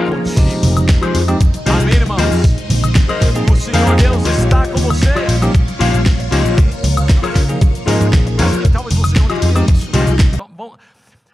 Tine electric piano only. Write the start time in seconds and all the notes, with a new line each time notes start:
Already playing: F3 A#3 C#4 D#4 G#4
0.36 F3 G#3 C4 D#4 G4
1.28 F3 G#3 C4 D#4 G4
1.66 F3 G#3 C4 D#4 G4
2.18 F3 G#3 C4 D#4 G4
3.35 F3 A#3 C4 D#4 G#4
3.73 F3 A#3 C4 D#4 G#4
3.87 F3 A#3 C4 D#4 G#4
5.42 F3 A#3 C#4 D#4 G4
5.80 F3 A#3 C#4 D#4 G4
6.32 F3 A#3 C#4 D#4 G4
7.48 F3 A#3 C#4 D#4 G#4
7.87 F3 A#3 C#4 D#4 G#4
8.39 F3 A#3 C#4 D#4 C#5
9.55 F3 G#3 C4 D#4 G4
9.94 F3 G#3 C4 D#4 G4